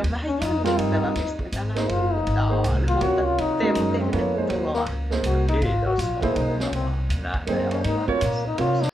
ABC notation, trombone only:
X:1
M:3/4
L:1/8
Q:"Swing" 1/4=162
K:Eblyd
V:1 name="Trombone"
z _D E F E2- | [K:Abmix] E z C E F E- | E2 z F G F | E3 C B, A, |
G, B, z2 G E | F G F _F E D | C z3 C D | E G, B, E F =D |]